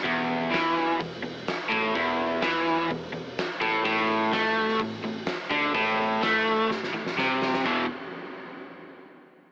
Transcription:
<<
  \new Staff \with { instrumentName = "Overdriven electric guitar" } { \clef bass \time 4/4 \key a \major \tempo 4 = 126 e,4 e4 e,8 e,8 r8 a,8 | e,4 e4 e,8 e,8 r8 a,8 | a,4 a4 a,8 a,8 r8 d8 | a,4 a4 a,8 a,8 c4 |
<e, b, e>8 r2. r8 | }
  \new Staff \with { instrumentName = "Picked electric bass" } { \clef bass \time 4/4 \key a \major e,,4 e,4 e,,8 e,,8 r8 a,,8 | e,,4 e,4 e,,8 e,,8 r8 a,,8 | a,,4 a,4 a,,8 a,,8 r8 d,8 | a,,4 a,4 a,,8 a,,8 c,4 |
e,,8 r2. r8 | }
  \new DrumStaff \with { instrumentName = "Drums" } \drummode { \time 4/4 <hho bd>4 <hho sn>4 <hho bd>4 <hho sn>8 bd8 | <hho bd>4 <hho sn>4 <hho bd>4 <hho sn>8 bd8 | <hho bd>4 <hho sn>8. sn16 <hho bd>4 <hho sn>8 bd8 | <hho bd>4 <hho sn>4 sn16 sn8 sn16 sn8 sn16 sn16 |
<cymc bd>4 r4 r4 r4 | }
>>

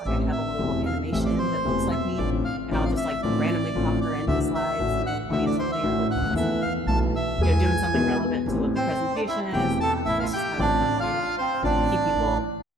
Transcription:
<<
  \new Staff \with { instrumentName = "Bandoneon" } { \time 4/4 \key a \minor \tempo 4 = 114 e''8 e''4 f''8 e''16 d''16 c''4 e''8 | d''8 f''8 d''16 f''16 e''8 d''4. d''8 | e''8 e''4 fis''8 e''16 d''16 c''16 e''8. fis''8 | e''8 f''8 a''8 e''8 gis''4. r8 |
r8 <c' c''>8. <d' d''>16 <e' e''>8 <g' g''>8 <a' a''>8 <e' e''>16 <f' f''>16 <g' g''>8 | <d' d''>8. <f' f''>8. <c' c''>8 <d' d''>4. r8 | }
  \new Staff \with { instrumentName = "Grand piano" } { \clef bass \time 4/4 \key a \minor <a,, a, e a c' g'>8 r8 <e,, e, e a c' g'>8 r8 <a,, a, e a c' g'>8 r8 <e,, e, e a c' g'>8 r8 | <a,, a, d a c' f'>8 r8 <a,, a, d a c' f'>8 r8 <a,, a, d a c' f'>8 r8 <a,, a, d a c' f'>8 r8 | <d, d e a d' fis'>8 r8 <a,, a, e a d' fis'>8 r8 <d, d e a d' fis'>8 r8 <a,, a, e a d' fis'>8 r32 cis,32 d,32 dis,32 | <e, e a b a'>8 r8 <b,, b, e a b a'>8 r8 <e, e gis b gis'>8 r8 <b,, b, e gis b gis'>8 r8 |
<a,, a, e a c' g'>8 r4. <e,, e, e a c' g'>8 r8 <a,, a,>8 r8 | <a,, a, d a c' f'>8 r4. <a,, a, d a c' f'>8 r8 <a,, a,>8 r8 | }
  \new Staff \with { instrumentName = "Upright bass" } { \clef bass \time 4/4 \key a \minor a,,16. r8 r32 e,,16. r8 r32 a,,16. r8 r32 e,,16. r8 r32 | a,,16. r8 r32 a,,16. r8 r32 a,,16. r8 r32 a,,16. r8 r32 | d,16. r8 r32 a,,16. r8 r32 d,16. r8 r32 a,,16. r16 cis,32 d,32 dis,32 | e,16. r8 r32 b,,16. r8 r32 e,16. r4. r32 |
a,,16. r4. r32 e,,16. r8 r32 a,,16. r8 r32 | a,,16. r4. r32 a,,16. r8 r32 a,,16. r8 r32 | }
>>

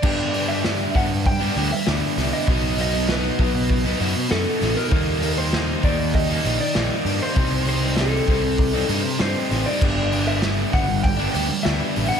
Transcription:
<<
  \new Staff \with { instrumentName = "Clean electric guitar" } { \time 4/4 \key g \major \tempo 4 = 98 d''8. e''8. fis''8 g''8. e''4 ees''16~ | ees''8 dis''8 b'4. r8 a'8. bes'16~ | bes'8. c''8. d''8 ees''8. d''4 c''16~ | c''8 c''8 a'4. r8 c''8. d''16~ |
d''8. e''8. fis''8 g''8. r16 e''8. fis''16 | }
  \new Staff \with { instrumentName = "Distorted electric guitar" } { \time 4/4 \key g \major <g, d g b d'>8. <g b d'>16 <g, d g b d'>8 <d g b d'>8. <g b d'>16 <d g b d'>8 <g, d g b d'>8. <g b d'>16 | <b, fis b dis'>8. <fis b dis'>16 <b, fis b dis'>8 <b, fis b dis'>8. <fis b dis'>16 <b, fis b dis'>8 <b, fis b dis'>8. <fis b dis'>16 | <ees g bes ees'>8. <g bes ees'>16 <ees g bes ees'>8 <ees g bes ees'>8. <g bes ees'>16 <ees g bes ees'>8 <ees g bes ees'>8. <g bes ees'>16 | <c g c' ees'>8. <g c' ees'>16 <c g c' ees'>8 <c g c' ees'>8. <g c' ees'>16 <c g c' ees'>8 <c g c' ees'>8. <g c' ees'>16 |
<g, d g b d'>8. <g b d'>16 <g, d g b d'>8 <d g b d'>8. <g b d'>16 <d g b d'>8 <g, d g b d'>8. <g b d'>16 | }
  \new Staff \with { instrumentName = "Overdriven electric guitar" } { \time 4/4 \key g \major <g, d g b d'>8 <d g b d'>8 <g, d g b d'>8 <d g b d'>8. <g b d'>16 <d g b d'>8 <g, d g b d'>8 <d g b d'>16 <g b d'>16 | <b, fis b dis'>8 <b, fis b dis'>8 <b, fis b dis'>8 <b, fis b dis'>8. <fis b dis'>16 <b, fis b dis'>8 <b, fis b dis'>8 <b, fis b dis'>16 <fis b dis'>16 | <ees g bes ees'>8 <ees g bes ees'>8 <ees g bes ees'>8 <ees g bes ees'>8. <g bes ees'>16 <ees g bes ees'>8 <ees g bes ees'>8 <ees g bes ees'>16 <g bes ees'>16 | <c g c' ees'>8 <c g c' ees'>8 <c g c' ees'>8 <c g c' ees'>8. <g c' ees'>16 <c g c' ees'>8 <c g c' ees'>8 <c g c' ees'>16 <g c' ees'>16 |
<g, d g b d'>8 <d g b d'>8 <g, d g b d'>8 <d g b d'>8. <g b d'>16 <d g b d'>8 <g, d g b d'>8 <d g b d'>16 <g b d'>16 | }
  \new Staff \with { instrumentName = "Picked electric bass" } { \clef bass \time 4/4 \key g \major g,4. g,4 d,16 r16 d,16 r16 c,16 r16 | b,,4. b,,4 fis,16 r16 fis,16 r16 a,,16 r16 | ees,4. ees,4 bes,,16 r16 bes,,16 r16 g,16 r16 | c,4. c,4 g,16 r16 g,16 r16 a,,16 r16 |
g,,4. g,,4 d,16 r16 d,16 r16 a,,16 r16 | }
  \new DrumStaff \with { instrumentName = "Drums" } \drummode { \time 4/4 <cymc bd>8 hho8 <hho sn>8 <hho bd>8 <hho bd>8 hho8 <hho sn>8 <hho sn>8 | <hho bd>8 hho8 <hho sn>8 <hho bd>8 <hho bd>8 hho8 <hho sn>8 <hho sn>8 | <hho bd>8 hho8 <hho sn>8 <hho bd>8 <hho bd>8 hho8 <hho sn>8 hho8 | <hho bd>8 hho8 <hho sn>8 <hho bd>8 <hho bd>8 hho8 <hho sn>8 <hho sn>8 |
<cymc bd>8 hho8 <hho sn>8 <hho bd>8 <hho bd>8 hho8 <hho sn>8 hho8 | }
>>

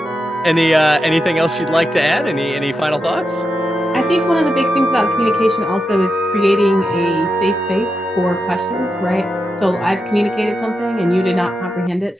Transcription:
<<
  \new Staff \with { instrumentName = "Clarinet" } { \time 3/4 \key ees \minor \tempo 4 = 62 ces'''8 bes''8 aes''4. r8 | c'''4 d'''2 | ees'''8. ces'''16 bes''2 | f''8. r16 ges''4 f''4 | }
  \new Staff \with { instrumentName = "Flute" } { \time 3/4 \key ees \minor ces''2. | c''2 bes'4~ | bes'2~ bes'8 r8 | ces''4 bes'2 | }
  \new Staff \with { instrumentName = "Oboe" } { \time 3/4 \key ees \minor ces'16 ees'16 ces'16 ees'16 ces'16 ees'16 ces'16 ees'16 ces'16 ees'16 ces'16 ees'16 | c'16 ees'16 c'16 ees'16 c'16 ees'16 c'16 ees'16 bes16 d'16 f'16 d'16 | bes16 ees'16 bes16 ees'16 bes16 ees'16 bes16 ees'16 bes16 ees'16 bes16 ees'16 | ces'16 f'16 ces'16 f'16 bes16 ees'16 bes16 ees'16 bes16 d'16 bes16 d'16 | }
  \new Staff \with { instrumentName = "French horn" } { \clef bass \time 3/4 \key ees \minor aes2. | f2~ f8 r8 | ges2. | f4 bes2 | }
  \new Staff \with { instrumentName = "Bassoon" } { \clef bass \time 3/4 \key ees \minor ces2. | a,2 aes,8 r8 | ges,2. | aes,4 bes,2 | }
>>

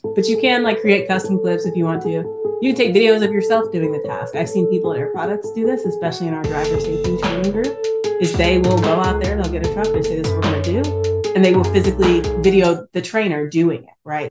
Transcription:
<<
  \new Staff \with { instrumentName = "Nylon-string guitar" } { \time 4/4 \key fis \minor \tempo 4 = 150 a'8. gis'16 a'8 b'8 cis''8. a'16 a'8 r8 | gis'8. fis'16 gis'8 a'8 gis'8 gis'8 eis'4 | a'8. gis'16 a'8 b'8 cis''8. a'16 a'8 r8 | gis'8. fis'16 gis'8 a'8 gis'8 gis'8 fis'4 |
a'8. gis'16 a'8 b'8 cis''8. a'16 a'8 r8 | gis'8. fis'16 gis'8 a'8 gis'8 gis'8 eis'4 | a'8. gis'16 a'8 b'8 cis''8. a'16 a'8 r8 | gis'8. fis'16 gis'8 a'8 gis'8 gis'8 fis'4 | }
  \new Staff \with { instrumentName = "808-style bass" } { \clef bass \time 4/4 \key fis \minor r1 | r1 | r1 | r1 |
fis,,8. fis,,8. fis,,4. r4 | r8. cis,8. gis,8 r8 cis,8 cis,4 | fis,,8. fis,,8. fis,2~ fis,8 | r8. fis,8. b,,4 b,,8 a,,8 r8 | }
  \new DrumStaff \with { instrumentName = "Drums" } \drummode { \time 4/4 r4 r4 r4 r4 | r4 r4 r4 r4 | r4 r4 r4 r4 | r4 r4 r4 r4 |
<cymc hh>8 hh8 hh8 hh8 <hc hh sn>8 hh8 hh8 hh8 | hh8 hho8 \tuplet 3/2 { hh16 r16 r16 hh16 hh16 hh16 } <hc hh sn>8 hh8 hh8 hh8 | hh8 hh8 hh8 hh8 <hc hh sn>8 hh8 hh8 hh8 | hh8 hh8 hh8 hh8 <hc hh sn>8 hh8 hh8 hh8 | }
>>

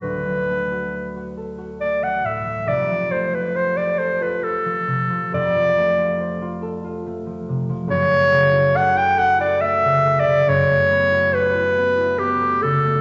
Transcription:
<<
  \new Staff \with { instrumentName = "Clarinet" } { \time 3/4 \key b \minor \tempo 4 = 69 b'4. r8 d''16 fis''16 e''8 | d''8 c''16 b'16 c''16 d''16 c''16 b'16 a'4 | d''4. r4. | cis''4 fis''16 g''16 fis''16 d''16 \tuplet 3/2 { e''4 d''8 } |
cis''4 b'4 g'8 a'8 | }
  \new Staff \with { instrumentName = "Harp" } { \time 3/4 \key b \minor <d, fis a fis' a' d''>16 fis16 a16 fis'16 b'16 fis'16 a'16 fis'16 a16 fis16 a,16 fis16 | <f,, f,>16 f16 a16 g'16 c''16 f'16 a'16 f'16 g'16 f16 c16 f16 | <f,, f,>16 f16 a16 f'16 c''16 f'16 a'16 f'16 a16 f16 c16 f16 | <fis,, fis,>16 a16 cis16 e'16 a'16 e'16 a'16 e'16 a16 cis16 a16 cis16 |
<fis,, fis,>16 a16 b16 e'16 g'16 e'16 b16 e'16 b16 a16 cis16 a16 | }
>>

